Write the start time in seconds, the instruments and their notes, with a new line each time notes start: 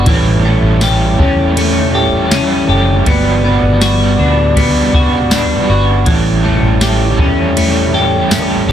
Already playing: french horn section G3, clean electric guitar B3 D4 F#4
0.05 fingered electric bass A1, overdriven electric guitar A2 E3 G3 C#4 G4, french horn section A3 E4 C#5, kick, ride
0.09 overdriven electric guitar A4
0.42 clean electric guitar A3, overdriven electric guitar G4 A4
0.46 overdriven electric guitar G3 C#4
0.62 fingered electric bass A1
0.79 overdriven electric guitar G3 C#4, snare, ride, tambourine
0.84 overdriven electric guitar G4 A4
1.17 fingered electric bass E2, overdriven electric guitar G4 A4, kick
1.21 overdriven electric guitar G3 C#4
1.54 overdriven electric guitar A2 E3 G3 C#4 G4 A4, clean electric guitar A3, ride
1.92 overdriven electric guitar G4 A4
1.97 overdriven electric guitar G3 C#4
2.30 overdriven electric guitar G3 C#4, snare, ride, tambourine
2.34 overdriven electric guitar G4 A4
2.67 fingered electric bass F#1, overdriven electric guitar G4 A4
2.71 overdriven electric guitar G3 C#4
3.04 fingered electric bass G1, overdriven electric guitar G3 D4 F#4 B4, french horn section G3 B3 F#4 D5, clean electric guitar B3, kick, ride
3.41 clean electric guitar B3, overdriven electric guitar F#4 B4
3.48 overdriven electric guitar D4
3.63 fingered electric bass G1
3.80 overdriven electric guitar G3 D4 F#4, snare, ride, tambourine
3.85 overdriven electric guitar B4
4.17 fingered electric bass D2, overdriven electric guitar F#4 B4
4.23 overdriven electric guitar D4
4.55 overdriven electric guitar G3 D4 F#4 B4, clean electric guitar B3, kick, ride
4.92 overdriven electric guitar F#4 B4, kick
4.98 overdriven electric guitar D4
5.30 overdriven electric guitar G3 D4, snare, ride, tambourine
5.34 overdriven electric guitar F#4 B4
5.67 fingered electric bass G1, overdriven electric guitar F#4 B4
5.73 overdriven electric guitar D4
6.05 fingered electric bass A1, overdriven electric guitar A2 E3 G3 C#4 G4, french horn section A3 E4 C#5, kick, ride
6.09 overdriven electric guitar A4
6.42 clean electric guitar A3, overdriven electric guitar C#4 G4 A4
6.48 overdriven electric guitar G3
6.62 fingered electric bass A1
6.79 overdriven electric guitar G3 C#4, snare, ride, tambourine
6.84 overdriven electric guitar G4 A4
7.17 fingered electric bass E2, overdriven electric guitar G4 A4, kick
7.21 overdriven electric guitar G3 C#4
7.54 overdriven electric guitar A2 E3 G3 C#4 G4, clean electric guitar A3, ride
7.59 overdriven electric guitar A4
7.93 overdriven electric guitar G4 A4
7.97 overdriven electric guitar G3 C#4
8.29 overdriven electric guitar G3 C#4, snare, ride, tambourine
8.33 overdriven electric guitar G4 A4
8.67 overdriven electric guitar A4